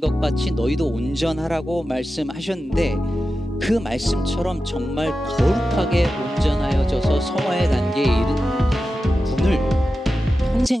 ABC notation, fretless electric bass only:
X:1
M:4/4
L:1/16
Q:"Swing 16ths" 1/4=90
K:B
V:1 name="Fretless electric bass" clef=bass
B,,,16 | F,,,8 F,,,8 | B,,,3 A,,, z2 F,,,2 F,,,2 z4 F,, z | F,,,3 G,,, z2 F,,,2 =F,,,4 =A,,,2 _E,,,2 |]